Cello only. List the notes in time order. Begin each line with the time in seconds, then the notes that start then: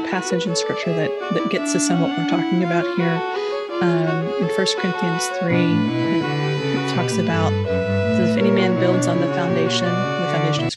5.51 B2
5.69 A2
5.87 B2
6.06 E3
6.23 D3
6.59 C#3
6.95 B2
7.13 A2
7.31 G2
7.68 F#2
7.86 G2
8.04 A2
8.40 A#2
8.77 B2
9.14 C#3
9.50 A#2
9.86 B2
10.04 C#3
10.23 D3
10.60 B2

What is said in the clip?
passage in scripture that, that gets to some of what we're talking about here. Um, in First Corinthians 3, it, it talks about if any man builds on the foundation, the foundation is